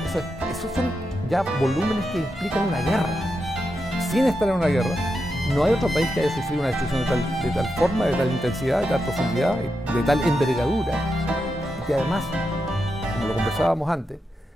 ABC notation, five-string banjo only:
X:1
M:3/4
L:1/8
Q:"Swing" 1/4=171
K:C
V:1 name="Five-string banjo"
z2 [A,CF] z [A,CF] z | z2 [G,B,D] z [G,B,D] z | z2 [G,CE] z [G,CE] z | z6 |
z6 | z6 | z6 | z2 [A,CF] z [A,CF] z |
z2 [A,CF] z [A,CF] z | z2 [_B,D] z [B,D] z | z2 [G,CE] z [G,CE] z | G, C E C E G, |
G,2 D G, B, D |]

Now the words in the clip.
Eso es, esos son ya volúmenes que implican una guerra sin estar en una guerra, no hay otro país que haya sufrido una destrucción de tal, de tal forma, de tal intensidad, de tal profundidad, de tal envergadura, y que además, como lo conversábamos antes,